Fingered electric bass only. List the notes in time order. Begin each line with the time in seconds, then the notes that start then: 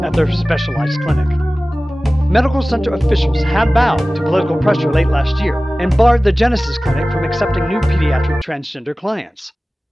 0.12 A1
0.76 D3
1.08 D2
2.04 D2
3.01 C2
3.64 C2
3.96 G2
4.61 C3
4.93 C2
5.89 C2
6.86 G1
7.49 G1
7.81 D2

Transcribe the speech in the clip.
at their specialized clinic. Medical center officials had bowed to political pressure late last year and barred the Genesis Clinic from accepting new pediatric transgender clients.